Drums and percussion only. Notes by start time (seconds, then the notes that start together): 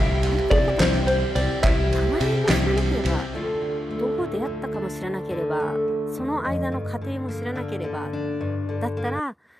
0.23 clap, ride
0.38 clap
0.51 kick, ride
0.80 snare, clap, ride
0.94 clap
1.08 ride
1.36 ride
1.64 kick, clap, ride
1.93 ride
2.21 clap, ride
2.48 snare, clap, ride
2.77 ride
3.05 clap, ride
3.19 clap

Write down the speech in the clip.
相手の方、名前も知らなければ、どう出会ったかも知らなければ、その間の過程も知らなければ、だったら、